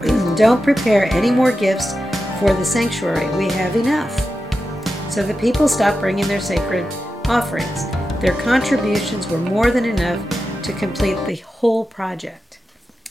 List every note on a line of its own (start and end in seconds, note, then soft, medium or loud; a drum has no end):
0.00 2.44 D#3 medium
0.00 2.44 G3 medium
0.00 2.44 C4 medium
0.00 5.16 G4 medium
0.08 0.33 C2 loud
0.08 0.22 D4 medium
0.08 0.22 D#4 medium
0.08 0.22 G4 medium
0.08 0.22 C5 medium
0.08 0.22 D5 loud
0.08 kick loud
0.08 closed hi-hat loud
0.25 0.91 D4 medium
0.25 0.91 D#4 medium
0.25 0.91 G4 medium
0.25 0.91 C5 medium
0.25 0.91 D5 loud
0.43 0.68 C2 loud
0.43 closed hi-hat medium
0.77 1.02 C2 loud
0.77 snare loud
0.77 closed hi-hat medium
0.77 tambourine medium
1.11 1.48 C3 loud
1.11 2.15 C4 medium
1.11 2.15 D#4 medium
1.11 2.15 G4 medium
1.11 2.16 C5 medium
1.11 2.16 D5 loud
1.11 1.27 G5 medium
1.11 kick medium
1.11 closed hi-hat medium
1.28 1.44 D#5 medium
1.45 1.77 D#5 medium
1.45 closed hi-hat loud
1.79 2.04 C2 loud
1.79 1.95 F5 medium
1.79 closed hi-hat medium
1.96 2.12 G5 medium
2.13 2.38 C2 loud
2.13 2.29 G5 medium
2.13 snare loud
2.13 closed hi-hat medium
2.13 tambourine medium
2.30 2.46 A5 medium
2.47 2.97 G1 loud
2.47 8.23 D3 medium
2.47 11.29 G3 medium
2.47 8.23 A#3 medium
2.47 3.02 D4 medium
2.47 3.02 G4 medium
2.47 3.02 A#4 medium
2.47 3.02 D5 loud
2.47 3.02 A5 medium
2.47 2.79 A#5 medium
2.47 kick loud
2.47 closed hi-hat medium
2.82 closed hi-hat medium
3.15 3.40 G1 loud
3.15 3.28 D4 loud
3.15 3.29 G4 medium
3.15 3.29 A4 medium
3.15 3.29 A#4 medium
3.15 3.29 D5 loud
3.15 closed hi-hat medium
3.32 4.37 D4 medium
3.32 4.37 G4 medium
3.32 4.37 A4 medium
3.32 4.37 A#4 medium
3.32 4.37 D5 loud
3.50 3.75 G1 loud
3.50 snare loud
3.50 closed hi-hat loud
3.50 tambourine medium
3.84 4.21 G2 loud
3.84 closed hi-hat medium
4.18 kick loud
4.18 closed hi-hat loud
4.52 4.77 G1 loud
4.52 kick loud
4.52 closed hi-hat medium
4.86 5.11 G1 loud
4.86 snare loud
4.86 closed hi-hat medium
4.86 tambourine medium
5.20 5.45 G1 loud
5.20 8.24 F4 loud
5.20 closed hi-hat medium
5.54 5.79 G1 loud
5.54 5.67 D4 medium
5.54 5.67 G4 medium
5.54 5.68 A4 medium
5.54 5.68 A#4 medium
5.54 5.68 D5 medium
5.54 kick loud
5.54 closed hi-hat loud
5.71 6.36 D4 medium
5.71 6.36 G4 medium
5.71 6.37 A4 medium
5.71 6.37 A#4 medium
5.71 6.37 D5 loud
5.88 6.13 G1 loud
5.88 closed hi-hat medium
6.22 6.47 G1 loud
6.22 snare loud
6.22 closed hi-hat medium
6.22 tambourine medium
6.56 6.94 G2 loud
6.56 7.61 D4 medium
6.56 7.61 G4 medium
6.56 7.61 A#4 medium
6.56 7.61 D5 medium
6.56 7.58 A5 medium
6.56 kick loud
6.56 closed hi-hat medium
6.91 closed hi-hat medium
7.25 7.49 G1 loud
7.25 7.57 A#5 medium
7.25 kick loud
7.25 closed hi-hat medium
7.59 7.83 G1 loud
7.59 7.75 A5 medium
7.59 snare medium
7.76 7.92 G5 medium
7.76 high tom medium
7.93 8.17 G1 loud
7.93 8.25 F5 medium
7.93 mid tom loud
8.10 floor tom loud
8.27 8.52 C2 loud
8.27 11.29 D#3 medium
8.27 11.29 C4 medium
8.27 8.38 C4 medium
8.27 8.53 D4 medium
8.27 8.53 D#4 medium
8.27 11.29 G4 medium
8.27 8.53 G4 medium
8.27 8.53 C5 medium
8.27 8.54 D5 loud
8.27 kick loud
8.27 crash medium
8.61 8.86 C2 loud
8.61 8.74 D4 loud
8.61 8.74 D#4 medium
8.61 8.74 G4 medium
8.61 8.75 C5 medium
8.61 8.75 D5 loud
8.61 muted clean electric guitar stroke soft
8.61 closed hi-hat medium
8.78 9.83 D#4 medium
8.78 8.89 D#4 medium
8.78 9.83 G4 medium
8.78 9.83 C5 medium
8.78 9.82 D5 medium
8.78 9.83 D#5 medium
8.95 9.31 C2 loud
8.95 9.06 C4 medium
8.95 snare loud
8.95 closed hi-hat loud
8.95 tambourine medium
9.29 9.66 C3 loud
9.29 muted clean electric guitar stroke soft
9.29 closed hi-hat medium
9.47 9.57 D4 medium
9.63 9.74 C4 medium
9.63 kick loud
9.63 closed hi-hat loud
9.97 10.22 C2 loud
9.97 muted clean electric guitar stroke soft
9.97 kick loud
9.97 closed hi-hat medium
10.15 10.25 G3 medium
10.31 10.56 C2 loud
10.31 10.42 A#3 medium
10.31 snare loud
10.31 closed hi-hat medium
10.31 tambourine medium
10.66 10.90 C2 loud
10.66 muted clean electric guitar stroke soft
10.66 closed hi-hat medium
10.83 10.93 C4 medium
10.99 11.24 C2 loud
10.99 11.11 A#3 medium
10.99 11.13 D4 medium
10.99 11.13 D#4 medium
10.99 11.13 G4 medium
10.99 11.13 C5 medium
10.99 11.13 D5 loud
10.99 kick loud
10.99 closed hi-hat loud
11.16 11.29 D4 medium
11.16 11.29 D#4 medium
11.16 11.29 G4 medium
11.16 11.29 C5 medium
11.16 11.29 D5 loud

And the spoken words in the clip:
don't prepare any more gifts for the sanctuary. We have enough. So the people stopped bringing their sacred offerings. Their contributions were more than enough to complete the whole project.